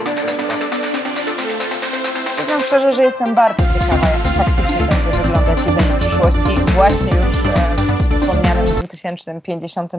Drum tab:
CC |----------------|----------------|x---------------|----------------|
HH |xxoxxxoxx-oxx-ox|xxoxxxox--------|xxoxxxoxx-oxx-ox|xxoxxxoxx-oxx-ox|
TB |xxxxxxxxxxxxxxxx|xxxxxxxx--------|xxxxxxxxxxxxxxxx|xxxxxxxxxxxxxxxx|
SD |oooooooooooooooo|oooooooo--------|----o-------o---|----o-------o---|
CG |----------o-----|-------o--------|----------o-----|----------oo--o-|
BD |----------------|----------------|o-o-o---o---o---|o---o---o-o-o---|

CC |----------------|
HH |xxoxxxoxx-oxx-ox|
TB |xxxxxxxxxxxxxxxx|
SD |----o-------o---|
CG |----------o-----|
BD |o-o-o---o---o---|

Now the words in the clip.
już będzie bardzo dużo. Przyznam szczerze, że jestem bardzo ciekawa, jak faktycznie będzie wyglądać jedzenie przyszłości, właśnie już wspomnianym 2050